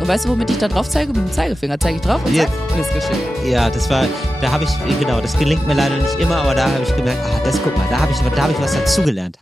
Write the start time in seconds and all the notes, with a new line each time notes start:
Already playing: D2 F#3 A3 D4 A4
0.05 closed hi-hat, tambourine
0.27 A1, kick, closed hi-hat, tambourine
0.38 F#3 A3 D4 A4
0.48 D4 F#4 A4 D5, snare, closed hi-hat, tambourine
0.70 D2 F#3 A3 D4 A4, kick, closed hi-hat, tambourine
0.82 closed hi-hat
0.93 A1, kick, closed hi-hat, tambourine
1.14 F#3 A3 D4 F#4, muted fingered electric bass stroke, kick, closed hi-hat, tambourine
1.26 C#2, snare, closed hi-hat
1.37 kick, crash
1.81 A1 E3 A3 C#4 A4 E5 C#6, kick, closed hi-hat, tambourine
2.02 B1, kick, closed hi-hat, tambourine
2.15 E3 A3 C#4 A4, snare
2.25 C#4 E4 A4 C#5, snare, closed hi-hat, tambourine
2.36 E3 A3 C#4 E4
2.47 A1, kick, closed hi-hat, tambourine
2.52 A4
2.57 A1, closed hi-hat
2.69 A1 E3 A3 C#4 A4, kick, closed hi-hat, tambourine
2.74 C#5
2.91 A1, kick, closed hi-hat, tambourine
3.01 E3 A3 C#4 A4, snare, closed hi-hat
3.12 C#4 E4 A4 B4 C#5, snare, closed hi-hat, tambourine
3.26 E3 A3 C#4 A4
3.35 C#2, closed hi-hat, tambourine
3.58 D2 F#3 A3 D4 A4 F#5 D6, kick, closed hi-hat, tambourine
3.80 E2 A4, kick, closed hi-hat, tambourine
3.90 F#3 A3 D4 A4, snare
4.02 D4 F#4 A4 D5, snare, closed hi-hat, tambourine
4.11 F#3 A3 D4 A4
4.23 D2, kick, closed hi-hat, tambourine
4.35 D2
4.45 D2 F#3 A3 D4 A4, closed hi-hat, tambourine
4.68 D2, kick, closed hi-hat, tambourine
4.79 F#3 A3 D4 E4, closed hi-hat
4.89 D4 F#4 A4 D5, snare, closed hi-hat, tambourine
5.02 F#3 A3 D4 A4
5.12 F#2, kick, closed hi-hat, tambourine
5.24 D2, snare
5.33 C#2 E3 A3 C#4 A4 C#5 A5 E6, kick, closed hi-hat, tambourine
5.56 D2, kick, closed hi-hat, tambourine
5.67 E3 A3 C#4 A4, snare
5.78 C#4 E4 A4 C#5, snare, closed hi-hat, tambourine
5.90 E3 A3 C#4 A4
6.00 C#2 A4, kick, closed hi-hat, tambourine
6.12 C#2
6.22 C#2 E3 A3 C#4 A4 C#5, kick, closed hi-hat, tambourine
6.44 C#2, kick, closed hi-hat, tambourine
6.56 E3 A3 C#4 A4, snare
6.66 C#4 E4 A4 B4 C#5, snare, closed hi-hat, tambourine
6.77 E3 A3 C#4 A4
6.88 B1 F#3 B3 D4 F#4 B4 D5 B5, kick, closed hi-hat, tambourine
7.00 A1
7.09 B1 D5, closed hi-hat, tambourine
7.31 C#2, kick, closed hi-hat, tambourine
7.43 F#3 B3 D4 B4, snare
7.54 D4 F#4 B4 D5, snare, closed hi-hat, tambourine
7.64 F#3 B3 D4 B4
7.76 B1, kick, closed hi-hat, tambourine
7.87 B1, closed hi-hat
7.96 B1 F#3 B3 D4 C#5, kick, closed hi-hat, tambourine
8.20 B1, kick, closed hi-hat, tambourine
8.31 F#3 B3 D4 B4, snare
8.41 D4 F#4 B4 D5, snare, tambourine
8.52 F#3 B3 D4 A4
8.57 mid tom
8.64 D2 C#5, tambourine
8.72 G1, snare
8.84 A1 E3 C#4 E4 A4 C#5 C#6, kick, crash, tambourine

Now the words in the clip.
Und weißt du, womit ich da drauf zeige? Mit dem Zeigefinger zeige ich drauf und Jetzt. sag, Missgeschick. Ja, das war, da habe ich, genau, das gelingt mir leider nicht immer, aber da habe ich gemerkt, ah, das guck mal, da habe ich, da habe ich was dazugelernt,